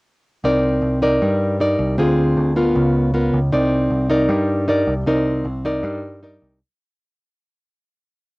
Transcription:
0, 0, Header, 1, 3, 480
1, 0, Start_track
1, 0, Key_signature, -3, "minor"
1, 0, Tempo, 386100
1, 548, Time_signature, 4, 2, 24, 8
1, 10421, End_track
2, 0, Start_track
2, 0, Title_t, "Nylon-string guitar"
2, 0, Program_c, 0, 24
2, 550, Note_on_c, 0, 60, 54
2, 553, Note_on_c, 0, 63, 51
2, 557, Note_on_c, 0, 70, 59
2, 559, Note_on_c, 0, 74, 61
2, 1230, Note_off_c, 0, 63, 0
2, 1231, Note_off_c, 0, 70, 0
2, 1233, Note_off_c, 0, 74, 0
2, 1268, Note_on_c, 0, 63, 59
2, 1276, Note_on_c, 0, 70, 60
2, 1277, Note_on_c, 0, 74, 65
2, 1483, Note_off_c, 0, 60, 0
2, 1517, Note_on_c, 0, 55, 58
2, 1947, Note_off_c, 0, 63, 0
2, 1950, Note_off_c, 0, 70, 0
2, 1951, Note_off_c, 0, 74, 0
2, 1992, Note_on_c, 0, 63, 53
2, 2000, Note_on_c, 0, 70, 48
2, 2003, Note_on_c, 0, 74, 54
2, 2429, Note_off_c, 0, 63, 0
2, 2431, Note_off_c, 0, 70, 0
2, 2434, Note_off_c, 0, 74, 0
2, 2445, Note_off_c, 0, 55, 0
2, 2461, Note_on_c, 0, 60, 62
2, 2466, Note_on_c, 0, 50, 54
2, 2473, Note_on_c, 0, 65, 54
2, 2479, Note_on_c, 0, 68, 56
2, 3142, Note_off_c, 0, 60, 0
2, 3147, Note_off_c, 0, 65, 0
2, 3151, Note_off_c, 0, 68, 0
2, 3184, Note_on_c, 0, 59, 52
2, 3190, Note_on_c, 0, 65, 58
2, 3194, Note_on_c, 0, 70, 64
2, 3399, Note_off_c, 0, 50, 0
2, 3428, Note_on_c, 0, 49, 55
2, 3863, Note_off_c, 0, 59, 0
2, 3864, Note_off_c, 0, 65, 0
2, 3868, Note_off_c, 0, 70, 0
2, 3901, Note_on_c, 0, 59, 52
2, 3908, Note_on_c, 0, 65, 49
2, 3912, Note_on_c, 0, 70, 55
2, 4210, Note_off_c, 0, 59, 0
2, 4212, Note_off_c, 0, 65, 0
2, 4215, Note_off_c, 0, 70, 0
2, 4359, Note_off_c, 0, 49, 0
2, 4381, Note_on_c, 0, 63, 53
2, 4382, Note_on_c, 0, 60, 55
2, 4385, Note_on_c, 0, 70, 50
2, 4393, Note_on_c, 0, 74, 62
2, 5061, Note_off_c, 0, 63, 0
2, 5063, Note_off_c, 0, 70, 0
2, 5067, Note_off_c, 0, 74, 0
2, 5092, Note_on_c, 0, 63, 64
2, 5103, Note_on_c, 0, 70, 53
2, 5108, Note_on_c, 0, 74, 61
2, 5316, Note_off_c, 0, 60, 0
2, 5333, Note_on_c, 0, 55, 50
2, 5777, Note_off_c, 0, 63, 0
2, 5783, Note_off_c, 0, 70, 0
2, 5784, Note_off_c, 0, 74, 0
2, 5816, Note_on_c, 0, 63, 52
2, 5826, Note_on_c, 0, 70, 56
2, 5834, Note_on_c, 0, 74, 52
2, 6127, Note_off_c, 0, 63, 0
2, 6131, Note_off_c, 0, 70, 0
2, 6135, Note_off_c, 0, 74, 0
2, 6272, Note_off_c, 0, 55, 0
2, 6303, Note_on_c, 0, 60, 55
2, 6305, Note_on_c, 0, 63, 55
2, 6309, Note_on_c, 0, 74, 54
2, 6310, Note_on_c, 0, 70, 56
2, 6779, Note_off_c, 0, 63, 0
2, 6779, Note_off_c, 0, 70, 0
2, 6782, Note_off_c, 0, 74, 0
2, 7023, Note_on_c, 0, 63, 57
2, 7031, Note_on_c, 0, 70, 54
2, 7031, Note_on_c, 0, 74, 63
2, 7240, Note_off_c, 0, 60, 0
2, 7257, Note_on_c, 0, 55, 53
2, 7705, Note_off_c, 0, 63, 0
2, 7707, Note_off_c, 0, 70, 0
2, 7708, Note_off_c, 0, 74, 0
2, 7743, Note_on_c, 0, 63, 49
2, 7751, Note_on_c, 0, 70, 49
2, 7755, Note_on_c, 0, 74, 57
2, 8185, Note_off_c, 0, 63, 0
2, 8187, Note_off_c, 0, 70, 0
2, 8191, Note_off_c, 0, 74, 0
2, 8197, Note_off_c, 0, 55, 0
2, 10421, End_track
3, 0, Start_track
3, 0, Title_t, "Picked electric bass"
3, 0, Program_c, 1, 34
3, 545, Note_on_c, 1, 36, 81
3, 992, Note_off_c, 1, 36, 0
3, 1016, Note_on_c, 1, 36, 77
3, 1466, Note_off_c, 1, 36, 0
3, 1514, Note_on_c, 1, 43, 86
3, 2178, Note_off_c, 1, 43, 0
3, 2223, Note_on_c, 1, 36, 86
3, 2446, Note_off_c, 1, 36, 0
3, 2463, Note_on_c, 1, 38, 81
3, 2908, Note_off_c, 1, 38, 0
3, 2944, Note_on_c, 1, 38, 79
3, 3388, Note_off_c, 1, 38, 0
3, 3424, Note_on_c, 1, 37, 95
3, 4091, Note_off_c, 1, 37, 0
3, 4145, Note_on_c, 1, 37, 83
3, 4365, Note_off_c, 1, 37, 0
3, 4384, Note_on_c, 1, 36, 94
3, 4828, Note_off_c, 1, 36, 0
3, 4854, Note_on_c, 1, 36, 80
3, 5302, Note_off_c, 1, 36, 0
3, 5330, Note_on_c, 1, 43, 95
3, 6005, Note_off_c, 1, 43, 0
3, 6058, Note_on_c, 1, 36, 80
3, 6282, Note_off_c, 1, 36, 0
3, 6293, Note_on_c, 1, 36, 88
3, 6743, Note_off_c, 1, 36, 0
3, 6770, Note_on_c, 1, 36, 78
3, 7222, Note_off_c, 1, 36, 0
3, 7249, Note_on_c, 1, 43, 93
3, 7927, Note_off_c, 1, 43, 0
3, 7981, Note_on_c, 1, 36, 87
3, 8206, Note_off_c, 1, 36, 0
3, 10421, End_track
0, 0, End_of_file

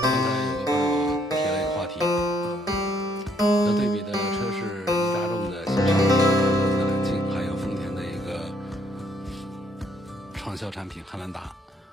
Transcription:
0, 0, Header, 1, 2, 480
1, 0, Start_track
1, 0, Tempo, 1290323
1, 12, Time_signature, 4, 2, 24, 8
1, 492, Tempo, 1363636
1, 972, Tempo, 1431981
1, 1452, Tempo, 1550388
1, 3836, End_track
2, 0, Start_track
2, 0, Title_t, "Harpsichord"
2, 0, Program_c, 0, 6
2, 12, Note_on_c, 0, 48, 50
2, 14, Note_on_c, 0, 72, 69
2, 183, Note_off_c, 0, 48, 0
2, 249, Note_on_c, 0, 50, 43
2, 424, Note_off_c, 0, 50, 0
2, 488, Note_on_c, 0, 51, 45
2, 660, Note_off_c, 0, 51, 0
2, 733, Note_on_c, 0, 53, 46
2, 907, Note_off_c, 0, 53, 0
2, 968, Note_on_c, 0, 55, 49
2, 1140, Note_off_c, 0, 55, 0
2, 1209, Note_on_c, 0, 56, 41
2, 1248, Note_off_c, 0, 72, 0
2, 1384, Note_off_c, 0, 56, 0
2, 1458, Note_on_c, 0, 55, 47
2, 1626, Note_off_c, 0, 55, 0
2, 1686, Note_on_c, 0, 53, 42
2, 1861, Note_off_c, 0, 53, 0
2, 1933, Note_on_c, 0, 36, 50
2, 1964, Note_on_c, 0, 43, 42
2, 1997, Note_on_c, 0, 52, 40
2, 2031, Note_on_c, 0, 55, 41
2, 2064, Note_on_c, 0, 60, 42
2, 2095, Note_on_c, 0, 64, 41
2, 3367, Note_off_c, 0, 36, 0
2, 3399, Note_off_c, 0, 43, 0
2, 3432, Note_off_c, 0, 52, 0
2, 3466, Note_off_c, 0, 55, 0
2, 3499, Note_off_c, 0, 60, 0
2, 3530, Note_off_c, 0, 64, 0
2, 3836, End_track
0, 0, End_of_file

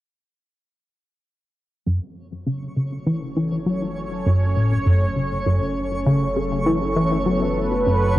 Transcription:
0, 0, Header, 1, 5, 480
1, 0, Start_track
1, 0, Tempo, 600000
1, 1492, Time_signature, 4, 2, 24, 8
1, 6550, End_track
2, 0, Start_track
2, 0, Title_t, "Synth texture"
2, 0, Program_c, 0, 99
2, 1491, Note_on_c, 0, 73, 75
2, 6550, Note_off_c, 0, 73, 0
2, 6550, End_track
3, 0, Start_track
3, 0, Title_t, "Analog synth pad"
3, 0, Program_c, 1, 89
3, 1494, Note_on_c, 1, 54, 65
3, 1716, Note_on_c, 1, 57, 72
3, 1833, Note_on_c, 1, 61, 66
3, 1862, Note_on_c, 1, 69, 82
3, 2380, Note_on_c, 1, 73, 84
3, 5480, Note_on_c, 1, 59, 66
3, 5618, Note_off_c, 1, 61, 0
3, 5710, Note_on_c, 1, 71, 86
3, 5856, Note_off_c, 1, 73, 0
3, 6550, Note_off_c, 1, 54, 0
3, 6550, Note_off_c, 1, 57, 0
3, 6550, Note_off_c, 1, 59, 0
3, 6550, Note_off_c, 1, 69, 0
3, 6550, Note_off_c, 1, 71, 0
3, 6550, End_track
4, 0, Start_track
4, 0, Title_t, "Synth arpeggio sound"
4, 0, Program_c, 2, 84
4, 1493, Note_on_c, 2, 42, 90
4, 1596, Note_off_c, 2, 42, 0
4, 1972, Note_on_c, 2, 49, 93
4, 2145, Note_off_c, 2, 49, 0
4, 2211, Note_on_c, 2, 49, 68
4, 2384, Note_off_c, 2, 49, 0
4, 2451, Note_on_c, 2, 52, 76
4, 2555, Note_off_c, 2, 52, 0
4, 2691, Note_on_c, 2, 52, 69
4, 2864, Note_off_c, 2, 52, 0
4, 2929, Note_on_c, 2, 54, 73
4, 3103, Note_off_c, 2, 54, 0
4, 3410, Note_on_c, 2, 42, 93
4, 3639, Note_off_c, 2, 42, 0
4, 3651, Note_on_c, 2, 45, 69
4, 3824, Note_off_c, 2, 45, 0
4, 3889, Note_on_c, 2, 42, 91
4, 4063, Note_off_c, 2, 42, 0
4, 4130, Note_on_c, 2, 49, 67
4, 4303, Note_off_c, 2, 49, 0
4, 4369, Note_on_c, 2, 42, 95
4, 4474, Note_off_c, 2, 42, 0
4, 4852, Note_on_c, 2, 49, 95
4, 5024, Note_off_c, 2, 49, 0
4, 5091, Note_on_c, 2, 49, 71
4, 5264, Note_off_c, 2, 49, 0
4, 5330, Note_on_c, 2, 52, 76
4, 5434, Note_off_c, 2, 52, 0
4, 5572, Note_on_c, 2, 52, 69
4, 5744, Note_off_c, 2, 52, 0
4, 5808, Note_on_c, 2, 54, 69
4, 5983, Note_off_c, 2, 54, 0
4, 6290, Note_on_c, 2, 42, 93
4, 6519, Note_off_c, 2, 42, 0
4, 6550, End_track
5, 0, Start_track
5, 0, Title_t, "Analog synth bass"
5, 0, Program_c, 3, 38
5, 1492, Note_on_c, 3, 30, 84
5, 6550, Note_off_c, 3, 30, 0
5, 6550, End_track
0, 0, End_of_file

